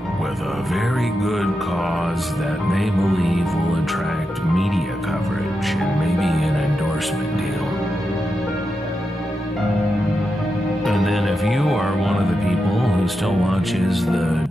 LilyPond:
<<
  \new Staff \with { instrumentName = "Violin section" } { \time 12/8 \key ees \major \tempo 4. = 51 bes'1. | des''1. | c''2. ces''4. bes'4. | }
  \new Staff \with { instrumentName = "Grand piano" } { \time 12/8 \key ees \major << { bes''8. c'''16 bes''8 ees'''4 d'''8 c'''4 bes''8 ees'''8. c'''16 bes''8~ | bes''4 aes''8 g''2~ g''8 r2 | f''4 ees''8 bes''8. aes''16 g''8 f''4 ees''8 d''4 f''8 | } \\ { g,8 g8 ees'8 g'8 bes'8 ees'8 g,8 g8 ees'8 g'8 bes'8 ees'8 | g,8 g8 ees'8 bes'8 des''8 ees'8 g,8 g8 ees'8 bes'8 des''8 ees'8 | aes,8 ees8 ees'8 aes'8 c''8 ees'8 aes,8 ees'8 <aes' ces''>8 bes,8 bes8 <f' bes'>8 | } >> }
  \new Staff \with { instrumentName = "Viola section" } { \time 12/8 \key ees \major ees'1. | ees'1. | ees'1~ ees'8 bes4. | }
  \new Staff \with { instrumentName = "Violin section" } { \time 12/8 \key ees \major g16 bes16 ees'16 g'16 ees'16 bes16 g16 bes16 ees'16 g'16 ees'16 bes16 g16 bes16 ees'16 g'16 ees'16 bes16 g16 bes16 ees'16 g'16 ees'16 bes16 | des'16 ees'16 g'16 bes'16 g'16 ees'16 des'16 ees'16 g'16 bes'16 g'16 ees'16 des'16 ees'16 g'16 bes'16 g'16 ees'16 des'16 ees'16 g'16 bes'16 g'16 ees'16 | aes16 c'16 ees'16 aes'16 ees'16 c'16 aes16 c'16 ees'16 aes'16 ees'16 c'16 aes16 ces'16 ees'16 aes'16 ees'16 ces'16 bes16 d'16 f'16 d'16 bes16 d'16 | }
  \new Staff \with { instrumentName = "Cello section" } { \clef bass \time 12/8 \key ees \major g,4. r4. g,4. r4. | g,4. r4. g,4. r4. | aes,4. r4. aes,4. bes,4. | }
  \new Staff \with { instrumentName = "Double bass section" } { \clef bass \time 12/8 \key ees \major g,,4 r1 r4 | g,,4 r1 r4 | aes,,4 r2 aes,,4 r8 bes,,4 r8 | }
>>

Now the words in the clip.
with a very good cause that they believe will attract media coverage and maybe an endorsement deal. And then, if you are one of the people who still watches the